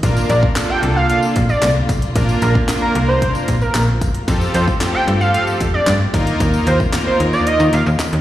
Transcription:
0.03 0.23 A#1 loud
0.03 4.24 D3 medium
0.03 0.46 A#3 loud
0.03 4.24 A#3 medium
0.03 0.46 D4 medium
0.03 0.46 F4 medium
0.03 4.24 F4 medium
0.03 0.46 A#4 loud
0.03 kick loud
0.03 closed hi-hat loud
0.03 tambourine medium
0.16 tambourine medium
0.29 0.50 A#1 loud
0.29 0.40 D5 medium
0.29 closed hi-hat medium
0.29 tambourine medium
0.43 kick loud
0.56 1.42 A#3 medium
0.56 1.42 D4 medium
0.56 1.42 F4 medium
0.56 1.42 A4 medium
0.56 snare medium
0.56 clap loud
0.56 closed hi-hat medium
0.56 tambourine medium
0.70 0.80 G5 medium
0.83 1.13 C2 medium
0.83 closed hi-hat medium
0.96 1.06 F5 medium
1.09 1.20 F5 medium
1.09 closed hi-hat loud
1.22 tambourine medium
1.36 1.56 A#1 loud
1.36 kick loud
1.36 closed hi-hat medium
1.36 tambourine soft
1.49 1.70 D5 medium
1.49 tambourine soft
1.62 1.82 C2 loud
1.62 snare medium
1.62 clap loud
1.62 closed hi-hat medium
1.62 tambourine medium
1.89 2.09 B1 loud
1.89 kick loud
1.89 closed hi-hat medium
1.89 tambourine medium
2.02 closed hi-hat medium
2.02 tambourine soft
2.15 2.36 A#1 loud
2.15 2.58 A#3 loud
2.15 2.59 D4 medium
2.15 2.59 F4 medium
2.15 2.59 A#4 loud
2.15 kick loud
2.15 closed hi-hat loud
2.15 tambourine medium
2.29 tambourine medium
2.42 2.62 A#1 loud
2.42 2.52 A#4 medium
2.42 closed hi-hat medium
2.42 tambourine medium
2.55 kick loud
2.68 3.55 A#3 medium
2.68 3.55 D4 medium
2.68 3.55 F4 medium
2.68 3.55 A#4 medium
2.68 snare medium
2.68 clap loud
2.68 closed hi-hat medium
2.68 tambourine medium
2.82 2.92 A#4 medium
2.95 3.25 C2 medium
2.95 closed hi-hat medium
3.08 3.19 C5 medium
3.22 3.32 C5 medium
3.22 kick loud
3.22 closed hi-hat loud
3.35 tambourine medium
3.48 3.68 A#1 medium
3.48 kick medium
3.48 closed hi-hat loud
3.48 tambourine soft
3.61 3.82 A#4 medium
3.61 tambourine soft
3.74 4.03 A#1 loud
3.74 snare medium
3.74 clap loud
3.74 closed hi-hat loud
3.74 tambourine medium
4.01 4.21 F#1 medium
4.01 kick loud
4.01 closed hi-hat medium
4.01 tambourine medium
4.15 closed hi-hat medium
4.28 4.48 F2 loud
4.28 6.12 F3 medium
4.28 6.12 A3 medium
4.28 4.71 C4 loud
4.28 4.71 F4 medium
4.28 4.71 G4 medium
4.28 6.12 G4 medium
4.28 4.71 A4 loud
4.28 kick loud
4.28 closed hi-hat loud
4.28 tambourine medium
4.41 tambourine medium
4.54 4.75 F2 loud
4.54 4.65 C5 medium
4.54 closed hi-hat medium
4.54 tambourine medium
4.68 kick loud
4.68 tambourine soft
4.81 5.67 C4 medium
4.81 5.67 F4 medium
4.81 5.67 G4 medium
4.81 5.67 A4 medium
4.81 snare medium
4.81 clap loud
4.81 closed hi-hat medium
4.81 tambourine medium
4.94 5.05 G5 medium
5.08 5.38 G2 loud
5.08 closed hi-hat medium
5.21 5.31 F5 medium
5.21 tambourine soft
5.34 5.44 F5 medium
5.34 closed hi-hat loud
5.47 tambourine medium
5.61 5.81 F2 medium
5.61 kick medium
5.61 closed hi-hat loud
5.61 tambourine soft
5.74 5.95 D5 medium
5.87 6.07 G2 loud
5.87 snare medium
5.87 clap loud
5.87 closed hi-hat medium
5.87 tambourine medium
6.13 6.34 D#2 loud
6.13 8.20 D#3 medium
6.13 6.78 A#3 loud
6.13 8.20 A#3 medium
6.13 6.78 D#4 loud
6.13 8.20 F4 medium
6.13 6.78 F4 medium
6.13 6.78 A#4 loud
6.13 kick loud
6.13 closed hi-hat medium
6.13 tambourine medium
6.27 closed hi-hat medium
6.27 tambourine soft
6.40 6.60 D#2 loud
6.40 kick loud
6.40 closed hi-hat loud
6.40 tambourine medium
6.54 tambourine medium
6.66 6.87 D#2 loud
6.66 6.77 C5 medium
6.66 closed hi-hat medium
6.66 tambourine medium
6.80 kick loud
6.80 tambourine soft
6.93 7.79 A#3 medium
6.93 7.79 D#4 medium
6.93 7.80 F4 medium
6.93 7.80 A#4 medium
6.93 snare medium
6.93 clap loud
6.93 closed hi-hat medium
6.93 tambourine medium
7.07 7.17 C5 medium
7.20 7.40 D#2 medium
7.20 closed hi-hat medium
7.33 7.44 D5 medium
7.33 tambourine soft
7.47 7.67 D#5 medium
7.47 closed hi-hat loud
7.60 7.70 D#3 loud
7.60 tambourine medium
7.73 7.83 D#2 loud
7.73 7.83 F5 medium
7.73 closed hi-hat medium
7.73 tambourine soft
7.86 7.96 D#2 loud
7.86 tambourine soft
7.99 snare medium
7.99 clap loud
7.99 closed hi-hat medium
7.99 tambourine medium
8.13 8.20 D#2 medium
8.13 closed hi-hat medium

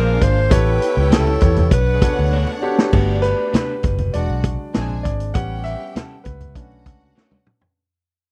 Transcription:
0.00 0.17 A#1 loud
0.00 0.10 F3 medium
0.00 0.43 A#3 medium
0.00 0.11 C4 medium
0.00 0.11 D4 medium
0.00 0.44 D4 medium
0.00 0.50 D4 loud
0.00 0.44 F4 medium
0.00 0.11 G#4 medium
0.00 0.44 G#4 medium
0.00 0.24 A#4 loud
0.00 0.45 C5 medium
0.00 0.50 C5 medium
0.00 0.50 F5 loud
0.21 0.48 G#1 medium
0.21 0.54 C5 loud
0.21 kick medium
0.21 closed hi-hat medium
0.49 0.78 A1 loud
0.49 0.90 B3 loud
0.49 0.90 E4 loud
0.49 1.70 E4 loud
0.49 0.91 G4 loud
0.49 0.91 A4 loud
0.49 1.12 B4 loud
0.49 1.69 C#5 medium
0.49 0.92 C#5 loud
0.49 1.70 G5 loud
0.49 kick loud
0.49 closed hi-hat loud
0.49 low conga medium
0.67 muted conga soft
0.82 closed hi-hat medium
0.95 1.36 C#2 medium
0.95 1.36 B3 medium
0.95 1.36 E4 medium
0.95 1.36 G4 medium
0.95 1.37 A4 medium
0.95 1.37 C#5 medium
1.10 1.31 G3 medium
1.10 1.31 C#4 medium
1.10 1.31 E4 medium
1.10 1.32 A4 medium
1.10 1.69 A4 medium
1.10 snare loud
1.10 closed hi-hat loud
1.10 muted conga soft
1.10 high conga medium
1.27 muted conga soft
1.40 1.68 E2 medium
1.40 1.71 B3 medium
1.40 1.71 E4 medium
1.40 1.72 G4 medium
1.40 1.72 A4 medium
1.40 1.73 C#5 medium
1.40 kick medium
1.40 closed hi-hat medium
1.40 low conga medium
1.56 closed hi-hat soft
1.56 high conga medium
1.56 low conga medium
1.71 1.98 B1 loud
1.71 2.90 D4 medium
1.71 2.59 B4 loud
1.71 2.90 C#5 medium
1.71 2.90 F#5 loud
1.71 kick loud
1.71 closed hi-hat medium
1.94 2.01 G#4 medium
2.01 2.55 B3 medium
2.01 2.55 D4 medium
2.01 2.56 F#4 medium
2.01 2.56 A4 medium
2.01 2.57 C#5 medium
2.01 kick medium
2.01 closed hi-hat medium
2.01 high conga medium
2.19 2.44 D2 medium
2.32 2.52 A3 medium
2.32 2.53 D4 medium
2.32 2.53 F#4 medium
2.32 2.53 C#5 medium
2.47 muted conga soft
2.61 2.89 B3 medium
2.61 2.89 D4 medium
2.61 2.89 F#4 medium
2.61 3.19 G4 loud
2.61 2.90 A4 medium
2.61 2.90 C#5 medium
2.79 snare loud
2.92 3.33 G1 loud
2.92 4.10 A3 medium
2.92 4.10 B3 medium
2.92 3.82 D4 loud
2.92 4.09 F#4 medium
2.92 3.82 D5 loud
2.92 kick loud
2.92 crash loud
2.92 muted conga soft
2.92 low conga medium
3.22 4.16 B4 loud
3.22 closed hi-hat medium
3.53 3.73 B3 medium
3.53 3.73 D4 medium
3.53 3.73 F#4 medium
3.53 3.74 B4 medium
3.53 snare loud
3.53 closed hi-hat medium
3.53 high conga medium
3.83 4.10 F#1 medium
3.83 kick medium
3.83 closed hi-hat medium
3.83 low conga medium
3.98 closed hi-hat soft
3.98 high conga medium
3.98 low conga medium
4.13 4.28 E1 loud
4.13 4.71 F#3 soft
4.13 4.72 G#3 soft
4.13 4.72 D4 medium
4.13 4.44 F#4 medium
4.13 5.00 D5 medium
4.13 4.44 F#5 medium
4.13 closed hi-hat medium
4.13 muted conga soft
4.30 4.56 B1 medium
4.30 muted conga soft
4.44 kick loud
4.44 closed hi-hat medium
4.44 high conga medium
4.74 5.02 A#1 loud
4.74 4.94 F3 medium
4.74 5.14 G#3 medium
4.74 5.15 C4 soft
4.74 4.95 C4 medium
4.74 4.95 D4 medium
4.74 5.15 D4 medium
4.74 5.04 G#4 medium
4.74 4.95 G#4 medium
4.74 5.04 G#5 loud
4.74 snare loud
4.74 closed hi-hat medium
4.74 muted conga soft
4.89 high conga medium
5.03 5.31 G#1 medium
5.03 5.32 D5 medium
5.03 kick medium
5.03 closed hi-hat medium
5.20 closed hi-hat medium
5.34 5.74 A1 loud
5.34 5.75 G3 medium
5.34 5.75 B3 medium
5.34 5.76 C#4 medium
5.34 6.24 G4 medium
5.34 5.66 F#5 loud
5.34 6.24 G5 loud
5.34 kick loud
5.34 closed hi-hat medium
5.34 muted conga soft
5.34 low conga medium
5.64 6.27 E5 loud
5.64 closed hi-hat medium
5.95 6.15 G3 medium
5.95 6.15 C#4 medium
5.95 6.16 E4 medium
5.95 6.16 A4 medium
5.95 snare loud
5.95 closed hi-hat medium
5.95 high conga medium
6.24 6.56 C#2 loud
6.24 7.12 B4 medium
6.24 kick medium
6.24 closed hi-hat medium
6.24 low conga medium
6.41 closed hi-hat soft
6.41 high conga medium
6.41 low conga medium
6.55 6.86 B1 medium
6.55 7.43 A3 soft
6.55 7.43 C#4 medium
6.55 7.42 D4 medium
6.55 7.45 F#4 medium
6.55 7.45 F#5 loud
6.55 kick loud
6.55 closed hi-hat medium
6.72 muted conga soft
6.86 7.12 C#2 medium
6.86 kick medium
6.86 closed hi-hat medium
6.86 high conga medium
7.15 7.36 A3 medium
7.15 7.36 D4 medium
7.15 7.36 F#4 medium
7.15 7.37 C#5 medium
7.15 snare medium
7.15 muted conga soft
7.31 high tom medium
7.31 high conga medium
7.46 mid tom medium
7.61 floor tom medium

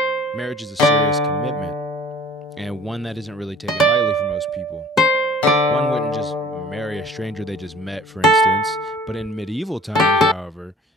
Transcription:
0.00 1.53 C5 medium
0.80 4.18 D3 soft
0.80 3.63 D5 medium
3.68 3.86 D#5 soft
3.80 5.40 D5 medium
4.97 6.69 C5 medium
5.43 8.81 D3 soft
5.47 7.20 D5 soft
8.24 9.95 A4 medium
9.95 10.20 A4 soft
10.00 10.32 G4 medium
10.21 10.32 A4 medium

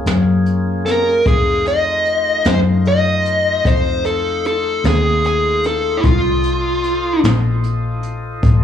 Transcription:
0.00 1.22 A#3 medium
0.00 1.22 C#4 medium
0.00 1.22 F4 medium
0.00 1.22 G#4 medium
0.06 1.22 F#2 medium
0.06 snare loud
0.06 closed hi-hat medium
0.46 closed hi-hat medium
0.86 1.27 A#4 medium
0.86 snare soft
0.86 closed hi-hat medium
1.25 2.42 F2 medium
1.25 6.00 A3 medium
1.25 6.00 D#4 medium
1.25 6.00 F4 medium
1.25 1.64 G#4 medium
1.25 6.00 C5 medium
1.25 kick loud
1.25 closed hi-hat medium
1.66 2.49 D#5 loud
1.66 closed hi-hat medium
2.05 closed hi-hat medium
2.45 3.61 F#2 medium
2.45 2.58 C5 medium
2.45 snare loud
2.45 closed hi-hat medium
2.85 3.69 D#5 loud
2.85 closed hi-hat medium
3.25 closed hi-hat medium
3.65 4.81 F2 medium
3.65 4.06 C5 medium
3.65 kick medium
3.65 closed hi-hat medium
4.05 4.46 A4 medium
4.05 closed hi-hat medium
4.45 4.83 A4 medium
4.45 closed hi-hat medium
4.84 6.00 D#2 medium
4.84 5.25 G#4 medium
4.84 snare loud
4.84 closed hi-hat medium
5.24 5.66 G#4 medium
5.24 closed hi-hat medium
5.64 5.99 A4 medium
5.64 closed hi-hat medium
5.97 6.04 E4 soft
6.02 7.20 C2 medium
6.02 8.63 F4 medium
6.02 7.20 F4 medium
6.02 8.63 A4 medium
6.02 8.63 C5 medium
6.02 8.63 D#5 medium
6.02 kick loud
6.02 closed hi-hat medium
6.43 closed hi-hat medium
6.84 closed hi-hat medium
7.24 8.40 A#1 medium
7.24 snare loud
7.24 closed hi-hat medium
7.64 closed hi-hat medium
8.03 closed hi-hat medium
8.43 8.63 A1 medium
8.43 kick loud
8.43 closed hi-hat medium

